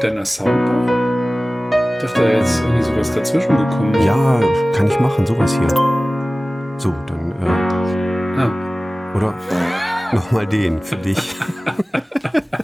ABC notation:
X:1
M:4/4
L:1/8
Q:1/4=60
K:F#
V:1 name="Grand piano"
z B B2 d c2 z | z A A G4 z | [F,A,CF]8 |]
V:2 name="Grand piano" clef=bass
z [B,,F,D] z3 [B,,F,D] z2 | [C,A,C]3 z [C,A,E]4 | F,,8 |]